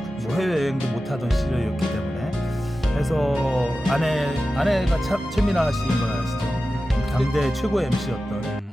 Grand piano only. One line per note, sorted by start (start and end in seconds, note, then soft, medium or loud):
0.00 0.25 C#3 medium
0.00 0.28 G#3 medium
0.00 0.29 F4 medium
0.00 2.34 G#4 medium
0.00 0.29 C#5 medium
0.28 0.77 G#3 medium
0.28 0.78 F4 medium
0.28 0.77 C#5 medium
0.80 1.28 G#3 medium
0.80 1.28 F4 medium
0.80 1.29 D#5 medium
1.30 1.79 G#3 loud
1.30 1.79 F4 medium
1.30 1.79 C#5 loud
1.81 2.30 G#3 loud
1.81 2.30 F4 loud
1.81 2.30 C#5 loud
2.33 2.81 G#3 medium
2.33 2.81 F4 medium
2.33 2.81 G#4 medium
2.84 4.32 C3 medium
2.84 3.32 A#3 medium
2.84 3.32 D#4 medium
2.84 3.32 C5 loud
3.35 3.83 A#3 medium
3.35 3.83 D#4 medium
3.35 3.84 F4 medium
3.87 4.34 A#3 medium
3.87 4.34 D#4 medium
3.87 4.35 C5 medium
4.36 4.84 A#3 medium
4.36 4.85 D#4 medium
4.36 4.85 C5 medium
4.88 5.36 A#3 medium
4.88 5.36 D#4 medium
4.88 5.36 C5 medium
5.38 5.86 A#3 medium
5.38 5.86 D#4 medium
5.38 5.87 D#5 medium
5.89 6.37 A#3 loud
5.89 6.37 D#4 medium
5.89 6.37 C5 loud
6.39 6.88 A#3 medium
6.39 6.88 D#4 medium
6.39 6.88 C5 medium
6.90 8.39 C3 medium
6.90 7.39 G#3 medium
6.90 7.39 G4 medium
6.90 7.39 C5 loud
7.41 7.89 G#3 medium
7.41 7.90 G4 medium
7.41 7.90 C5 medium
7.93 8.41 G#3 medium
7.93 8.41 G4 medium
7.93 8.41 C5 medium
8.43 8.59 G#3 medium
8.43 8.59 G4 medium
8.43 8.59 C5 medium